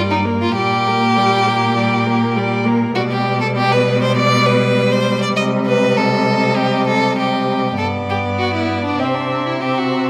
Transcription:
Already playing: G2 G3 D5
0.11 D#4
0.25 A#3 A#4
0.42 F4
0.55 A#2 G3 G4 D5
0.87 A#3 A#4
1.16 G3 D5
1.47 A#3 A#4
1.76 G3 D5
2.06 A#3 A#4
2.36 G3 D5
2.65 A#3 A#4
2.95 B2 G3 F#4 D5
3.11 G4
3.41 A4
3.57 G4
3.72 B4
4.02 C5
4.16 D5
4.46 B4
4.92 C5
5.22 D5
5.36 C3 D#5
5.67 B4
5.97 A4
6.56 G4
6.87 A4
7.18 G4
7.77 G2 B3 A4 D5
8.10 G4
8.39 F#4
8.54 E4
8.84 D4
8.99 C3 C4 E5
9.14 D4
9.46 E4
9.61 C4 G4 E5
9.78 F#4

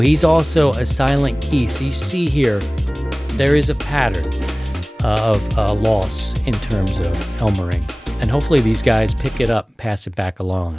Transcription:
0.05 D2 C5 E5, kick, closed hi-hat, crash
0.13 C4 E4 F4 A4, closed hi-hat
0.22 closed hi-hat
0.29 C4 E4 F4 A4
0.39 snare, closed hi-hat
0.56 snare, closed hi-hat
0.65 G2, closed hi-hat
0.73 D2, closed hi-hat
0.90 A1, kick, closed hi-hat
1.00 closed hi-hat
1.07 snare, closed hi-hat
1.16 snare
1.24 C4 E4 F4 A4, closed hi-hat
1.42 D2, closed hi-hat
1.50 C4 E4 F4 A4, closed hi-hat
1.59 closed hi-hat
1.66 C4 E4 F4 A4, snare
1.75 snare, closed hi-hat
1.84 snare
1.93 closed hi-hat
2.02 G2, snare, closed hi-hat
2.09 closed hi-hat
2.27 kick, closed hi-hat
2.37 closed hi-hat
2.44 snare, closed hi-hat
2.60 D2 D4 F4 G4 A#4, snare, closed hi-hat
2.78 C2 D5 A#5, kick, closed hi-hat
2.86 D4 F4 G4 A#4, closed hi-hat
2.95 closed hi-hat
3.02 D4 F4 G4 A#4
3.12 snare, closed hi-hat
3.29 snare, closed hi-hat
3.38 F2, closed hi-hat
3.46 C2, closed hi-hat
3.62 G1, kick, closed hi-hat
3.72 closed hi-hat
3.80 snare, closed hi-hat
3.89 snare
3.96 D4 F4 G4 A#4, closed hi-hat
4.14 C2, closed hi-hat
4.23 D4 F4 G4 A#4, closed hi-hat
4.32 closed hi-hat
4.39 D4 F4 G4 A#4, snare
4.48 snare, closed hi-hat
4.58 snare
4.65 closed hi-hat
4.74 F2, snare, closed hi-hat
4.82 closed hi-hat
4.99 kick, closed hi-hat
5.09 closed hi-hat
5.16 snare, closed hi-hat
5.33 A#1 D4 F4 G4 C5 G5 C6, snare, closed hi-hat
5.51 A#1, kick, closed hi-hat
5.59 D4 F4 G4 C5, closed hi-hat
5.68 closed hi-hat
5.75 D4 F4 G4 C5
5.85 snare, closed hi-hat
6.02 snare, closed hi-hat
6.11 D2, closed hi-hat
6.18 A#1, closed hi-hat
6.35 F1, kick, closed hi-hat
6.45 closed hi-hat
6.53 snare, closed hi-hat
6.62 snare
6.69 D4 F4 G4 C5, closed hi-hat
6.87 A#1, closed hi-hat
6.95 D4 F4 G4 C5, closed hi-hat
7.03 closed hi-hat
7.11 D4 F4 G4 C5, snare
7.20 snare, closed hi-hat
7.30 snare
7.38 closed hi-hat
7.47 D2, snare, closed hi-hat
7.54 closed hi-hat
7.71 kick, closed hi-hat
7.82 closed hi-hat
7.89 snare, closed hi-hat
8.06 A#1 C#4 E4 G4 A#4, snare, closed hi-hat
8.23 A1 C#5 A#5, kick, closed hi-hat
8.31 C#4 E4 G4 A#4, closed hi-hat
8.40 closed hi-hat
8.48 C#4 E4 G4 A#4
8.57 snare, closed hi-hat
8.74 snare, closed hi-hat
8.84 C#2, closed hi-hat
8.91 A1, closed hi-hat
9.09 E1, kick, closed hi-hat
9.18 closed hi-hat
9.26 snare, closed hi-hat
9.35 snare
9.42 C#4 E4 G4 A#4, snare, closed hi-hat

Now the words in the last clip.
He's also a silent key. So you see here, there is a pattern uh, of uh, loss in terms of Elmering. And hopefully these guys pick it up, pass it back along.